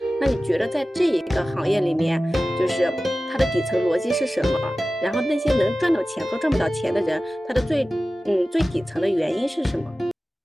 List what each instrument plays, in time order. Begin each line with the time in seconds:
Already playing: steel-string acoustic guitar E4 G4 A#4
0.25 steel-string acoustic guitar C3, kick
0.61 steel-string acoustic guitar C5
0.96 steel-string acoustic guitar E4
1.30 steel-string acoustic guitar C3, kick
1.65 steel-string acoustic guitar D3
1.99 steel-string acoustic guitar E3
2.34 steel-string acoustic guitar F3 C4 F4 A4 C5, kick
2.69 steel-string acoustic guitar E5
2.98 steel-string acoustic guitar B4
3.05 steel-string acoustic guitar C5
3.39 steel-string acoustic guitar C4 E5, kick
3.73 steel-string acoustic guitar A4
4.10 steel-string acoustic guitar D5
4.42 steel-string acoustic guitar F3 C5, kick
4.78 steel-string acoustic guitar E5
5.13 steel-string acoustic guitar D5
5.46 steel-string acoustic guitar C4 C5, kick
5.81 steel-string acoustic guitar A4
6.20 steel-string acoustic guitar C5
6.52 steel-string acoustic guitar F3 A4, kick
6.86 steel-string acoustic guitar F4
7.56 steel-string acoustic guitar A3, kick
7.91 steel-string acoustic guitar F4
8.25 steel-string acoustic guitar F4
8.59 steel-string acoustic guitar F3, kick
8.95 steel-string acoustic guitar F4
9.30 steel-string acoustic guitar C4
9.64 steel-string acoustic guitar A3, kick
10.00 steel-string acoustic guitar F4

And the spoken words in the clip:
那你觉得在这一个行业里面，就是它的底层逻辑是什么？然后那些能赚到钱和赚不到钱的人，他的最嗯最底层的原因是什么？